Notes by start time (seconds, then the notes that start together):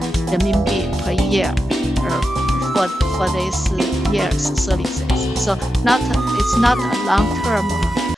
Already playing: E3 B3 D4 F4 G#4
0.01 B3, snare, closed hi-hat
0.14 E3, kick, closed hi-hat
0.27 B3 F5 G#5, closed hi-hat
0.40 E5, muted clean electric guitar stroke, kick, closed hi-hat
0.53 E2 G#3 B4 D5, kick, closed hi-hat
0.66 G1 B3 D4 F4 G#4, snare
0.79 E1, closed hi-hat
0.92 D2 G3, open hi-hat
1.05 C#2, closed hi-hat
1.18 C2 B3 C4 D4 E4 G4, kick, closed hi-hat
1.31 muted clean electric guitar stroke, closed hi-hat
1.44 C2 D4, closed hi-hat
1.57 kick, closed hi-hat
1.70 B3 D4 E4 G4, muted clean electric guitar stroke, snare
1.83 C2, closed hi-hat
1.96 C3 D4 C6, kick, closed hi-hat
2.09 E4, snare, closed hi-hat
2.22 D6, kick, closed hi-hat
2.35 C2 C4, snare, closed hi-hat
2.48 C3, muted clean electric guitar stroke, kick, closed hi-hat
2.61 C4 E6, closed hi-hat
2.75 D4, snare
2.87 muted clean electric guitar stroke, closed hi-hat
3.00 D2 C4 E4 F4 A4 C6, kick, open hi-hat
3.14 C4, closed hi-hat
3.27 D2 D4, closed hi-hat
3.40 muted clean electric guitar stroke, closed hi-hat
3.53 D2 E4, closed hi-hat
3.66 kick, closed hi-hat
3.78 C4 E4 F4 G4, muted clean electric guitar stroke, snare
3.92 D2, snare, closed hi-hat
4.05 D3 E4, kick, closed hi-hat
4.18 F4, snare, closed hi-hat
4.31 D3, kick, closed hi-hat
4.45 D4, closed hi-hat
4.58 muted clean electric guitar stroke, kick, closed hi-hat
4.71 D2 D4, kick, closed hi-hat
4.85 snare
4.97 D2, closed hi-hat
5.09 B1 C4 D#4 F#4 G4, kick, crash
5.17 A4
5.23 C2, closed hi-hat
5.35 B1 B3, closed hi-hat
5.49 muted clean electric guitar stroke, closed hi-hat
5.62 B1 C4, closed hi-hat
5.75 kick, closed hi-hat
5.87 C4 D#4 F#4 A4 A5, muted clean electric guitar stroke, snare
6.01 B1, closed hi-hat
6.13 B2 C4 D#6, kick, closed hi-hat
6.27 D#4, snare, closed hi-hat
6.40 kick, closed hi-hat
6.53 B1 C4, snare, closed hi-hat
6.66 B2, muted clean electric guitar stroke, kick, closed hi-hat
6.79 C4 B5, closed hi-hat
6.92 D#4, snare
7.05 muted clean electric guitar stroke, closed hi-hat
7.17 E2 B3 D4 F4 G#4, kick, open hi-hat
7.31 D4, closed hi-hat
7.43 E2 E4, closed hi-hat
7.57 muted clean electric guitar stroke, closed hi-hat
7.69 E2 D4, closed hi-hat
7.83 kick, closed hi-hat
7.95 B3 D4 F4 G#4, muted clean electric guitar stroke, snare
8.09 E2, closed hi-hat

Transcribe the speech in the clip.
renminbi per year uh, for, for this year's services. So not it's not a long-term